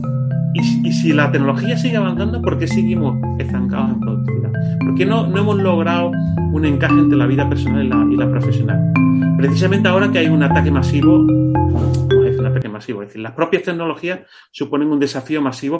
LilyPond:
<<
  \new Staff \with { instrumentName = "Marimba" } { \time 4/4 \key f \mixolydian \tempo 4 = 114 r4 bes4 r2 | r4 a4 r2 | r4 c'4 r2 | r4 d'4 r2 |
r4 c'4 r2 | r4 ees'4 r4 g'4 | }
  \new Staff \with { instrumentName = "Marimba" } { \clef bass \time 4/4 \key f \mixolydian c8 e4 e8 c8 bes8 e8 bes8 | f,8 c4 c8 f,8 g8 a8 c8 | a,8 e4 e8 a,8 g8 c'8 e8 | f,8 c4 c8 f,8 a8 d'8 c8 |
a,8 e4 e8 a,8 a8 c'8 e8 | f,8 c4 c8 f,8 c4 c8 | }
>>